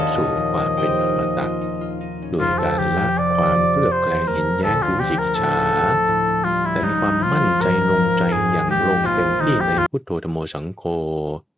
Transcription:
Already playing: harp D#1 D#2 F3 F4 G4 A4 A#4 C#5 D#5 F5 G5 A5 A#5 G6, oboe D#5
0.14 harp A#2
0.37 harp F3
0.58 harp C#4
0.77 harp D#4 G4 C5 D#5 G5
0.99 harp F4
1.20 harp D#4
1.41 harp F4
1.61 harp D#4
1.81 harp F4
2.01 harp D#4
2.22 harp C#4
2.39 harp F1 F2, oboe F4
2.58 oboe A4
2.79 harp F3, oboe G4
3.17 harp C3, oboe D5
3.55 harp F3
3.91 harp C3, oboe C5
4.27 harp A3, oboe A#4
4.63 harp D2, oboe A4
4.82 oboe F4
4.99 harp F3, oboe G4
5.19 oboe A#4
5.35 harp A2, oboe A4
5.72 harp F3
6.08 harp A2
6.44 harp G3, oboe F4
6.65 oboe E4
6.81 harp C#2, oboe D#4
7.20 harp F3, oboe F4
7.60 harp G#2, oboe A#4
7.96 harp F3
8.32 harp G#2, oboe G#4
8.68 harp G#3, oboe G4
9.03 harp A#1, oboe F4
9.39 harp D#3, oboe D#4
9.60 oboe G4
9.75 harp F2, oboe F4

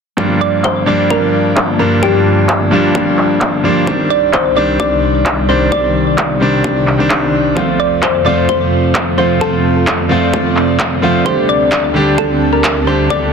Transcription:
0.17 grand piano G2 F3 G3 A#3 D4, analog synth pad G2 D3 A#3 F4 A5, kick
0.41 synth pluck D5
0.64 synth pluck C5, kick, clap
0.86 grand piano G2 F3 G3 A#3 D4, synth pluck D5
1.10 synth pluck A#4, kick
1.57 kick, clap
1.79 grand piano G2 F3 G3 A#3 D4, synth pluck A#4
2.02 grand piano G2 F3 G3 A#3 D4, synth pluck G4, kick
2.49 kick, clap
2.71 grand piano G2 F3 G3 A#3 D4
2.95 kick
3.18 clap
3.41 kick, clap
3.64 grand piano F3 G3 A#3 D4
3.86 analog synth pad C2 C3 D#3 G3 D5, grand piano D#3 C4 D4, kick
4.10 synth pluck D5
4.33 synth pluck C5, kick, clap
4.55 grand piano D#3 G3 C4 D4, synth pluck D5
4.80 synth pluck D5, kick
5.26 kick, clap
5.48 grand piano D#3 G3 C4 D4, synth pluck C5
5.71 grand piano D#3 G3 C4 D4, synth pluck D5, kick
6.18 kick, clap
6.40 grand piano D#3 G3 C4 D4
6.64 kick
6.87 clap
6.98 grand piano D#3 G3 C4 D4
7.10 kick, clap
7.55 analog synth pad F2 C4 F4 C5, grand piano F3 A3 C4 F4, kick
7.80 synth pluck D5
8.03 synth pluck C5, kick, clap
8.25 grand piano F3 A3 C4 F4, synth pluck D5
8.49 synth pluck C5, kick
8.95 kick, clap
9.18 grand piano F3 A3 C4 F4, synth pluck C5
9.40 grand piano F3 A3 C4 F4, synth pluck A4, analog synth pad D5, kick
9.87 kick, clap
10.09 grand piano F3 A3 C4 F4
10.34 kick
10.57 clap
10.80 kick, clap
11.02 grand piano F3 A3 C4 F4
11.25 analog synth pad D2 D3 G4 A5, grand piano D3 G3 A3 D4 G4, synth pluck C5, kick
11.49 synth pluck D5
11.72 kick, clap
11.94 grand piano D3 G3 D4 G4
12.18 synth pluck A4, kick
12.53 synth pluck A#4
12.64 kick, clap
12.87 grand piano D3 G3 A3 D4 G4, synth pluck C5
13.09 grand piano D3 G3 A3 D4 G4, synth pluck D5, kick

